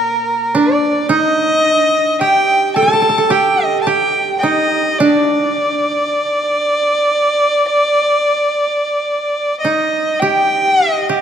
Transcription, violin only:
0, 0, Header, 1, 2, 480
1, 0, Start_track
1, 0, Tempo, 1104972
1, 481, Time_signature, 4, 2, 24, 8
1, 1444, Tempo, 1129944
1, 2884, Tempo, 1169591
1, 4733, End_track
2, 0, Start_track
2, 0, Title_t, "Violin"
2, 0, Program_c, 0, 40
2, 0, Note_on_c, 0, 70, 71
2, 246, Note_on_c, 0, 74, 68
2, 253, Note_off_c, 0, 70, 0
2, 479, Note_off_c, 0, 74, 0
2, 481, Note_on_c, 0, 75, 87
2, 945, Note_off_c, 0, 75, 0
2, 963, Note_on_c, 0, 79, 81
2, 1186, Note_off_c, 0, 79, 0
2, 1199, Note_on_c, 0, 81, 80
2, 1440, Note_on_c, 0, 79, 68
2, 1447, Note_off_c, 0, 81, 0
2, 1585, Note_off_c, 0, 79, 0
2, 1585, Note_on_c, 0, 75, 68
2, 1650, Note_off_c, 0, 75, 0
2, 1652, Note_on_c, 0, 81, 56
2, 1678, Note_on_c, 0, 79, 75
2, 1685, Note_off_c, 0, 81, 0
2, 1891, Note_off_c, 0, 79, 0
2, 1894, Note_on_c, 0, 79, 50
2, 1903, Note_on_c, 0, 75, 72
2, 1910, Note_off_c, 0, 79, 0
2, 2151, Note_on_c, 0, 74, 81
2, 2157, Note_off_c, 0, 75, 0
2, 4066, Note_off_c, 0, 74, 0
2, 4068, Note_on_c, 0, 75, 62
2, 4312, Note_on_c, 0, 79, 78
2, 4318, Note_off_c, 0, 75, 0
2, 4620, Note_off_c, 0, 79, 0
2, 4620, Note_on_c, 0, 75, 78
2, 4733, Note_off_c, 0, 75, 0
2, 4733, End_track
0, 0, End_of_file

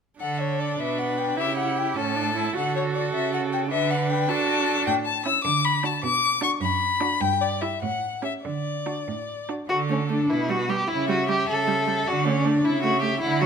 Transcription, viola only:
0, 0, Header, 1, 2, 480
1, 0, Start_track
1, 0, Key_signature, 2, "major"
1, 0, Tempo, 388853
1, 252, Time_signature, 6, 3, 24, 8
1, 8405, Tempo, 404040
1, 9845, Tempo, 419874
1, 11765, Tempo, 398406
1, 13685, Tempo, 387097
1, 16362, End_track
2, 0, Start_track
2, 0, Title_t, "Viola"
2, 0, Program_c, 0, 41
2, 242, Note_on_c, 0, 62, 33
2, 1689, Note_on_c, 0, 64, 35
2, 1708, Note_off_c, 0, 62, 0
2, 2417, Note_on_c, 0, 61, 39
2, 2435, Note_off_c, 0, 64, 0
2, 2661, Note_on_c, 0, 62, 39
2, 2680, Note_off_c, 0, 61, 0
2, 2898, Note_off_c, 0, 62, 0
2, 2905, Note_on_c, 0, 64, 38
2, 3141, Note_on_c, 0, 66, 36
2, 3159, Note_off_c, 0, 64, 0
2, 4562, Note_off_c, 0, 66, 0
2, 4570, Note_on_c, 0, 62, 37
2, 5292, Note_on_c, 0, 66, 44
2, 5311, Note_off_c, 0, 62, 0
2, 6015, Note_off_c, 0, 66, 0
2, 6490, Note_on_c, 0, 61, 44
2, 6670, Note_off_c, 0, 61, 0
2, 7203, Note_on_c, 0, 62, 48
2, 7384, Note_off_c, 0, 62, 0
2, 7923, Note_on_c, 0, 62, 50
2, 8100, Note_off_c, 0, 62, 0
2, 8637, Note_on_c, 0, 62, 48
2, 8817, Note_off_c, 0, 62, 0
2, 9365, Note_on_c, 0, 64, 44
2, 9540, Note_off_c, 0, 64, 0
2, 10080, Note_on_c, 0, 61, 33
2, 10261, Note_off_c, 0, 61, 0
2, 10808, Note_on_c, 0, 62, 36
2, 10986, Note_off_c, 0, 62, 0
2, 11523, Note_on_c, 0, 62, 36
2, 11701, Note_off_c, 0, 62, 0
2, 11994, Note_on_c, 0, 57, 39
2, 12073, Note_off_c, 0, 57, 0
2, 12240, Note_on_c, 0, 57, 36
2, 12318, Note_off_c, 0, 57, 0
2, 12716, Note_on_c, 0, 55, 38
2, 12794, Note_off_c, 0, 55, 0
2, 12959, Note_on_c, 0, 55, 37
2, 13036, Note_off_c, 0, 55, 0
2, 13436, Note_on_c, 0, 55, 41
2, 13515, Note_off_c, 0, 55, 0
2, 13674, Note_on_c, 0, 55, 34
2, 13754, Note_off_c, 0, 55, 0
2, 14154, Note_on_c, 0, 55, 40
2, 14234, Note_off_c, 0, 55, 0
2, 14399, Note_on_c, 0, 55, 34
2, 14478, Note_off_c, 0, 55, 0
2, 14876, Note_on_c, 0, 57, 42
2, 14956, Note_off_c, 0, 57, 0
2, 15115, Note_on_c, 0, 57, 35
2, 15194, Note_off_c, 0, 57, 0
2, 15593, Note_on_c, 0, 57, 43
2, 15672, Note_off_c, 0, 57, 0
2, 15822, Note_on_c, 0, 57, 36
2, 15903, Note_off_c, 0, 57, 0
2, 16313, Note_on_c, 0, 54, 45
2, 16362, Note_off_c, 0, 54, 0
2, 16362, End_track
0, 0, End_of_file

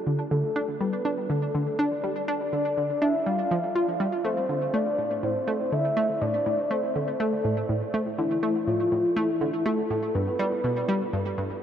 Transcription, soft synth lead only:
0, 0, Header, 1, 2, 480
1, 0, Start_track
1, 0, Key_signature, 0, "minor"
1, 0, Tempo, 491803
1, 305, Time_signature, 4, 2, 24, 8
1, 11350, End_track
2, 0, Start_track
2, 0, Title_t, "Soft synth lead"
2, 0, Program_c, 0, 80
2, 305, Note_on_c, 0, 69, 84
2, 783, Note_on_c, 0, 71, 90
2, 797, Note_off_c, 0, 69, 0
2, 1265, Note_on_c, 0, 69, 91
2, 1280, Note_off_c, 0, 71, 0
2, 1746, Note_on_c, 0, 74, 98
2, 1760, Note_off_c, 0, 69, 0
2, 2218, Note_off_c, 0, 74, 0
2, 2224, Note_on_c, 0, 74, 103
2, 2945, Note_on_c, 0, 76, 107
2, 2960, Note_off_c, 0, 74, 0
2, 3188, Note_on_c, 0, 77, 110
2, 3203, Note_off_c, 0, 76, 0
2, 3907, Note_off_c, 0, 77, 0
2, 4148, Note_on_c, 0, 72, 96
2, 4629, Note_on_c, 0, 74, 105
2, 4644, Note_off_c, 0, 72, 0
2, 5108, Note_on_c, 0, 72, 102
2, 5123, Note_off_c, 0, 74, 0
2, 5587, Note_on_c, 0, 76, 105
2, 5602, Note_off_c, 0, 72, 0
2, 6065, Note_on_c, 0, 74, 104
2, 6079, Note_off_c, 0, 76, 0
2, 6546, Note_on_c, 0, 72, 97
2, 6561, Note_off_c, 0, 74, 0
2, 7025, Note_on_c, 0, 69, 84
2, 7039, Note_off_c, 0, 72, 0
2, 7745, Note_off_c, 0, 69, 0
2, 7988, Note_on_c, 0, 64, 89
2, 8466, Note_on_c, 0, 65, 92
2, 8480, Note_off_c, 0, 64, 0
2, 8944, Note_on_c, 0, 64, 95
2, 8959, Note_off_c, 0, 65, 0
2, 9422, Note_on_c, 0, 69, 105
2, 9436, Note_off_c, 0, 64, 0
2, 9901, Note_on_c, 0, 71, 110
2, 9915, Note_off_c, 0, 69, 0
2, 11343, Note_off_c, 0, 71, 0
2, 11350, End_track
0, 0, End_of_file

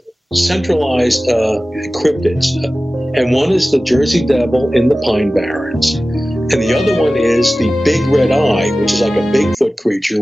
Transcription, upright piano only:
0, 0, Header, 1, 2, 480
1, 0, Start_track
1, 0, Key_signature, -4, "minor"
1, 0, Tempo, 603015
1, 250, Time_signature, 3, 2, 24, 8
1, 4564, Tempo, 623701
1, 6484, Tempo, 601805
1, 7536, End_track
2, 0, Start_track
2, 0, Title_t, "Upright piano"
2, 0, Program_c, 0, 0
2, 247, Note_on_c, 0, 41, 38
2, 379, Control_c, 0, 64, 127
2, 414, Note_on_c, 0, 60, 29
2, 571, Note_on_c, 0, 63, 30
2, 674, Note_off_c, 0, 60, 0
2, 739, Note_on_c, 0, 68, 35
2, 833, Note_off_c, 0, 63, 0
2, 907, Note_on_c, 0, 72, 37
2, 998, Note_off_c, 0, 68, 0
2, 1071, Note_on_c, 0, 75, 33
2, 1162, Note_off_c, 0, 72, 0
2, 1231, Note_on_c, 0, 68, 37
2, 1324, Note_off_c, 0, 75, 0
2, 1391, Note_on_c, 0, 63, 31
2, 1483, Note_off_c, 0, 68, 0
2, 1550, Note_on_c, 0, 60, 30
2, 1642, Note_off_c, 0, 63, 0
2, 1668, Note_off_c, 0, 41, 0
2, 1711, Note_on_c, 0, 41, 37
2, 1716, Control_c, 0, 64, 0
2, 1800, Note_off_c, 0, 60, 0
2, 1860, Control_c, 0, 64, 127
2, 1867, Note_on_c, 0, 48, 34
2, 2022, Note_on_c, 0, 63, 33
2, 2116, Note_off_c, 0, 48, 0
2, 2184, Note_on_c, 0, 68, 37
2, 2271, Note_off_c, 0, 63, 0
2, 2337, Note_on_c, 0, 72, 40
2, 2431, Note_off_c, 0, 68, 0
2, 2495, Note_on_c, 0, 75, 37
2, 2586, Note_off_c, 0, 72, 0
2, 2659, Note_on_c, 0, 68, 38
2, 2745, Note_off_c, 0, 75, 0
2, 2815, Note_on_c, 0, 63, 36
2, 2908, Note_off_c, 0, 68, 0
2, 2970, Note_on_c, 0, 60, 35
2, 3066, Note_off_c, 0, 63, 0
2, 3098, Note_off_c, 0, 41, 0
2, 3127, Note_off_c, 0, 60, 0
2, 3136, Note_on_c, 0, 39, 45
2, 3139, Control_c, 0, 64, 0
2, 3266, Control_c, 0, 64, 127
2, 3282, Note_on_c, 0, 61, 39
2, 3444, Note_on_c, 0, 63, 37
2, 3537, Note_off_c, 0, 61, 0
2, 3600, Note_on_c, 0, 67, 46
2, 3697, Note_off_c, 0, 63, 0
2, 3759, Note_on_c, 0, 73, 48
2, 3855, Note_off_c, 0, 67, 0
2, 3930, Note_on_c, 0, 75, 40
2, 4016, Note_off_c, 0, 73, 0
2, 4086, Note_on_c, 0, 67, 47
2, 4182, Note_off_c, 0, 75, 0
2, 4248, Note_on_c, 0, 63, 39
2, 4340, Note_off_c, 0, 67, 0
2, 4404, Note_on_c, 0, 61, 38
2, 4502, Note_off_c, 0, 63, 0
2, 4537, Note_off_c, 0, 39, 0
2, 4567, Note_on_c, 0, 39, 50
2, 4576, Control_c, 0, 64, 0
2, 4658, Note_off_c, 0, 61, 0
2, 4698, Control_c, 0, 64, 127
2, 4723, Note_on_c, 0, 46, 37
2, 4878, Note_on_c, 0, 63, 40
2, 4975, Note_off_c, 0, 46, 0
2, 5044, Note_on_c, 0, 67, 42
2, 5133, Note_off_c, 0, 63, 0
2, 5193, Note_on_c, 0, 73, 45
2, 5296, Note_off_c, 0, 67, 0
2, 5354, Note_on_c, 0, 75, 41
2, 5451, Note_off_c, 0, 73, 0
2, 5520, Note_on_c, 0, 67, 41
2, 5612, Note_off_c, 0, 75, 0
2, 5673, Note_on_c, 0, 63, 33
2, 5779, Note_off_c, 0, 67, 0
2, 5838, Note_on_c, 0, 61, 32
2, 5938, Note_off_c, 0, 63, 0
2, 5977, Note_off_c, 0, 39, 0
2, 6003, Note_off_c, 0, 61, 0
2, 6003, Note_on_c, 0, 41, 38
2, 6021, Control_c, 0, 64, 0
2, 6142, Control_c, 0, 64, 127
2, 6254, Note_on_c, 0, 48, 31
2, 6488, Note_on_c, 0, 63, 38
2, 6634, Note_off_c, 0, 48, 0
2, 6729, Note_on_c, 0, 72, 35
2, 6873, Note_off_c, 0, 63, 0
2, 6968, Note_on_c, 0, 63, 43
2, 7111, Note_off_c, 0, 72, 0
2, 7205, Note_on_c, 0, 60, 37
2, 7349, Note_off_c, 0, 63, 0
2, 7411, Note_off_c, 0, 41, 0
2, 7439, Note_on_c, 0, 41, 49
2, 7458, Control_c, 0, 64, 0
2, 7536, Note_off_c, 0, 41, 0
2, 7536, Note_off_c, 0, 60, 0
2, 7536, End_track
0, 0, End_of_file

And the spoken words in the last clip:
centralized uh, cryptids, and one is the Jersey Devil in the Pine Barrens, and the other one is the Big Red Eye, which is like a Bigfoot creature,